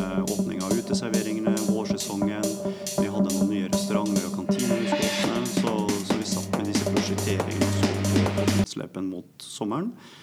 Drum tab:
HH |--o--oo---o---o-|--o---o---o---o-|--o--oo---o---o-|xxoxxxoxxxoxxxox|
SD |----------------|----------------|----------------|o--o--o-o-----o-|
BD |----------------|----------------|----------------|o---o---o---o---|

HH |xxoxxooxxxoxxxox|
SD |o-----o-o--o--o-|
BD |o-o-o---o---o---|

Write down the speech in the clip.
åpning av uteserveringene, vårsesongen. Vi hadde noen nye restauranter og kantiner vi skulle åpne. Så, så vi satt med disse prosjekteringene og så på, på tidsløpen mot sommeren.